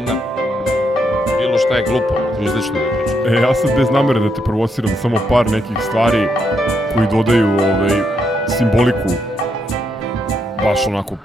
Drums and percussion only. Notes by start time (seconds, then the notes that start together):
0.06 bombo low, shaker
0.66 bombo low, shaker
0.96 bombo rim
1.12 bombo low
1.26 bombo low, shaker
1.72 bombo low
1.86 bombo low, shaker
2.16 bombo rim
2.32 bombo low
2.47 bombo low, shaker
2.92 bombo low
3.06 bombo low, shaker
3.36 bombo rim
3.66 bombo low, shaker
3.96 bombo rim
4.86 bombo low, shaker
5.16 bombo rim, shaker
5.31 bombo low
5.46 bombo low, shaker
5.76 bombo rim, bombo low
6.06 bombo low, shaker
6.36 bombo rim, shaker
6.52 bombo low
6.67 bombo low, shaker
6.98 bombo rim, bombo low
7.27 bombo low, shaker
7.58 bombo rim, shaker
7.73 bombo low
7.88 bombo low, shaker
8.18 bombo rim, bombo low
8.48 bombo low, shaker
8.78 bombo rim, bombo low, shaker
8.94 bombo low
9.08 bombo low, shaker
9.37 bombo rim, shaker
9.69 bombo low, shaker
10.14 bombo low
10.28 bombo low, shaker
10.59 bombo rim, bombo low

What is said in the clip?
ne, bilo šta je glupo, brate, izlično da pričam. E, ja sad bez namere da te provociram, samo par nekih stvari koji dodaju ovaj, simboliku baš onako